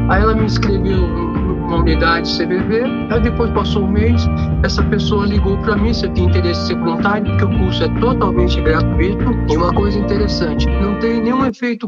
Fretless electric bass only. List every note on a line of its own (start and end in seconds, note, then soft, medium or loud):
0.00 0.33 A#1 medium
0.39 1.44 A#1 medium
1.77 1.98 C2 medium
3.14 3.91 D#2 loud
3.97 4.18 F2 medium
4.25 4.74 D#2 medium
4.80 5.84 D#2 medium
6.17 6.38 F2 medium
7.27 7.48 G2 medium
7.55 8.32 A#1 loud
8.37 8.58 C2 medium
8.65 9.14 A#1 loud
9.21 10.25 A#1 medium
10.58 10.78 C2 medium